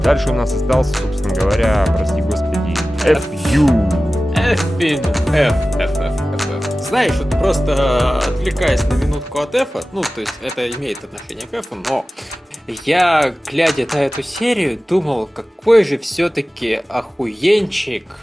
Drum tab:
HH |x-----------x-----------x-----------x-----------x-----------x--x--x--x--x-----------o-----------|x-----------x-----------x-----------x-----------x-----------x---x---x---x-----------x-----------|x-----------x-----------x-----------x-----------x-----------x---x---x---x-----------o-----------|x-----------x-----------x-----------x-----------x-----------x---x---x---x-----------x-----------|
CP |------------------------------------------------x-----------------------------x-----------------|------------------------------------------------x-----------x-----------------------------------|------------------------------------------------x-----------------------------x-----------------|------------------------------------------------x-----------x-----------------------------------|
BD |o-----------------------------------o-----------------------------------o-----o-----o-----o-----|o-----------------------------------------------------------------------------------o-----------|o-----------------------------------o-----------------------------------o-----o-----o-----------|o-----------------------------------------------------------------------------------o-----------|

HH |x-----------x-----------x-----------x-----------x-----------x--x--x--x--x-----------o-----------|x-----------x-----------x-----------x-----------x-----------x-----------x-----------x-----------|x-----------x-----x-----x-----------x-----------x-----------x-----------x-----------x-----------|x-----------x-----------x-----------x-----------x-----------x-----------x-----------x-----------|
CP |------------------------------------------------x-----------------------------x-----------------|------------------------------------------------x-----------x-----------------------------------|------------------------------------------------x-----------------------------------------------|------------------------------------------------x-----------x-----------------------------------|
BD |o-----------------------------------o-----------------------------------o-----o-----o-----o-----|------------------------------------------------------------------------------------------------|------------------------------------------------------------------------------------------------|------------------------------------------------------------------------------------------------|